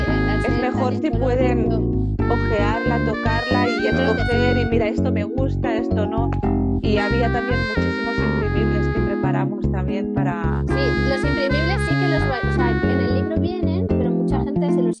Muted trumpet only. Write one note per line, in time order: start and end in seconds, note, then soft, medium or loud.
0.00 1.00 G#4 medium
2.21 2.70 A#4 medium
2.73 3.10 C5 medium
3.13 3.28 D5 medium
3.26 3.67 D#5 medium
3.65 3.80 F5 medium
3.78 4.20 G5 medium
4.18 4.72 F#5 medium
6.97 7.22 A#4 medium
7.23 7.52 G4 medium
7.50 7.77 C5 medium
7.75 8.44 A#4 medium
8.42 9.50 G#4 medium
10.70 11.25 G#4 medium
11.24 11.49 A#4 medium
11.49 11.78 C5 medium
11.77 12.32 G#4 medium
12.31 12.57 G4 medium
12.59 13.33 F#4 medium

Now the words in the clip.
eh, al Es mejor si pueden ojearla, tocarla y escoger y mira, esto me gusta, esto no. Y había también muchísimos imprimibles que preparamos también para... Sí, los imprimibles sí que los... O sea, en el libro vienen, pero mucha gente se los